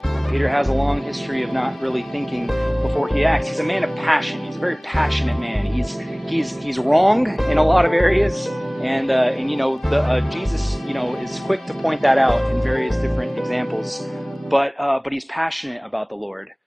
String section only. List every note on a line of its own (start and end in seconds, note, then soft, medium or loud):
0.00 2.46 F3 medium
0.00 2.46 C4 medium
0.00 2.46 E4 medium
0.00 7.35 G4 loud
2.48 4.91 D3 medium
2.48 4.91 A3 medium
2.48 4.91 D4 medium
4.95 7.37 F3 medium
4.95 7.37 C4 medium
4.95 7.37 E4 medium
7.39 9.82 D3 medium
7.39 9.81 A3 medium
7.39 9.82 D4 medium
7.39 14.68 G4 loud
9.83 12.26 F3 medium
9.83 12.26 C4 medium
9.83 12.26 E4 medium
12.27 14.68 D3 medium
12.27 14.68 A3 medium
12.27 14.68 D4 medium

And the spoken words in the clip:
Peter has a long history of not really thinking before he acts. He's a man of passion. He's a very passionate man. He's he's he's wrong in a lot of areas, and uh, and you know the uh, Jesus you know is quick to point that out in various different examples but uh, but he's passionate about the Lord